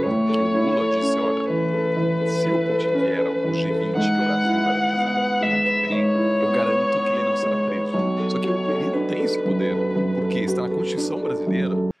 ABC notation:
X:1
M:4/4
L:1/16
Q:1/4=60
K:A
V:1 name="Violin"
c6 B8- B2 | f6 e2 c8 | c4 B8 z4 |]
V:2 name="Felt piano"
A,, A E A C A E, A E, A E A C A E, A | G,, B E B B, B G, B G,, E B, B B, B G, B | B,,, A F A D A F,, A F,, A F A D A F,, A |]